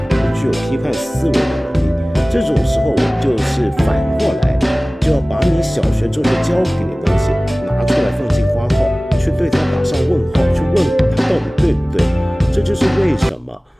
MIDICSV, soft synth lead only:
0, 0, Header, 1, 2, 480
1, 0, Start_track
1, 0, Tempo, 819672
1, 302, Time_signature, 4, 2, 24, 8
1, 7785, End_track
2, 0, Start_track
2, 0, Title_t, "Soft synth lead"
2, 0, Program_c, 0, 80
2, 305, Note_on_c, 0, 71, 85
2, 551, Note_on_c, 0, 74, 96
2, 559, Note_off_c, 0, 71, 0
2, 1265, Note_on_c, 0, 76, 87
2, 1273, Note_off_c, 0, 74, 0
2, 1499, Note_off_c, 0, 76, 0
2, 1502, Note_on_c, 0, 76, 97
2, 1744, Note_on_c, 0, 78, 108
2, 1752, Note_off_c, 0, 76, 0
2, 1979, Note_on_c, 0, 79, 93
2, 1988, Note_off_c, 0, 78, 0
2, 2182, Note_on_c, 0, 78, 82
2, 2191, Note_off_c, 0, 79, 0
2, 2222, Note_on_c, 0, 76, 117
2, 2231, Note_off_c, 0, 78, 0
2, 2703, Note_on_c, 0, 74, 92
2, 2711, Note_off_c, 0, 76, 0
2, 2942, Note_on_c, 0, 76, 88
2, 2950, Note_off_c, 0, 74, 0
2, 3902, Note_off_c, 0, 76, 0
2, 4144, Note_on_c, 0, 76, 112
2, 4386, Note_on_c, 0, 74, 115
2, 4394, Note_off_c, 0, 76, 0
2, 5106, Note_on_c, 0, 76, 106
2, 5115, Note_off_c, 0, 74, 0
2, 5344, Note_on_c, 0, 74, 97
2, 5353, Note_off_c, 0, 76, 0
2, 5592, Note_on_c, 0, 71, 97
2, 5601, Note_off_c, 0, 74, 0
2, 5832, Note_on_c, 0, 69, 78
2, 5841, Note_off_c, 0, 71, 0
2, 6068, Note_off_c, 0, 69, 0
2, 6077, Note_on_c, 0, 72, 101
2, 7008, Note_off_c, 0, 72, 0
2, 7785, End_track
0, 0, End_of_file